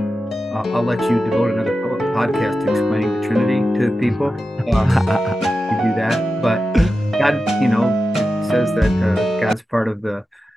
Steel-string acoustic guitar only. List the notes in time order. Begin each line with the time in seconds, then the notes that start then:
Already playing: G#2 C#4 G#4
0.31 D#5
0.64 F#3 A4
0.99 E4
1.32 C#4
2.00 C#3
2.33 E4
2.67 G#2 F#4
3.02 F#4
3.35 G#3
4.03 D#3
4.38 C5
4.73 F#3 G#4
4.90 A#4
5.07 A#4
5.41 C#4
6.10 E3
6.43 F#3
6.78 G#2 C5
7.46 G#3
8.15 D#3
8.49 E3
8.83 F#3 A4
9.17 A4